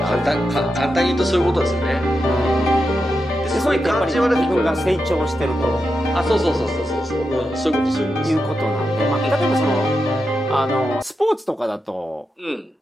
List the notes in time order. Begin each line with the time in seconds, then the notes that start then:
Already playing: A#1 D4 G#4 C5 D5
0.12 C4 G#4 A#4
0.34 F3 D4 G#4
0.55 C3 G#4 D5
0.76 C4 F5
0.97 D#2 C4 D4 G4 G5
1.18 G3 G4 A#4
1.39 D3 G4 G5
1.60 G4 C5 D5
1.81 C4 G4 A#4
2.02 D#3 D4 G4
2.24 C3 G4 D5
2.44 C4 G4 D#5
2.66 C4 D4 G4 G5
2.87 G3 G4 A#4
3.08 D3 G4 G5
3.29 G4 C5 D5
3.50 C4 G4 A#4
3.71 D#3 D4 G4
3.92 C3 G4 D5
4.14 C4 D#5
4.35 D#2 C4 D4 A#4 G5
4.56 G3 D#4 A#4
4.77 D3 A#4 G5
4.98 A#4 C5 D5
5.19 C4 G4 A#4
5.40 D#3 D4 G4 A#4
5.61 C3 A#4 D5
5.83 C4 A#4 D#5
6.04 C4 D4 A#4 G5
6.25 G3 D#4 A#4
6.46 D3 A#4 G5
6.67 A#4 C5 D5
6.88 C4 G4 A#4
7.09 D#3 D4 G4 A#4
7.31 C3 A#4 D5
7.52 C4 D#5
7.73 G#2 C4 G4 C5 G5
7.94 G3 D4 G#4
8.16 D3 D#4 G5
8.37 C3 D5
8.58 C4 G#4 C5
8.79 D#3 G4
9.00 C3 D4 D5
9.21 C4 D#5
9.42 C4 G5
9.63 G3 D4 G#4
9.85 D3 D#4 G5
10.06 C3 D5
10.27 C4 G#4 C5
10.48 D#3 G4
10.69 C3 D4 D5
10.91 C4 D#5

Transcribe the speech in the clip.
覚ってあ簡単、るじゃないですか。か簡単に言うとそういうことですよね。うんうんうんうん。で、ですごい感じ悪く自分が成長してるうんとあ、そうそうそうそうそうそう。うん、そういうこと、そういうことです。いうことなんで、まあ、例えばその、あの、スポーツとかだと、うん。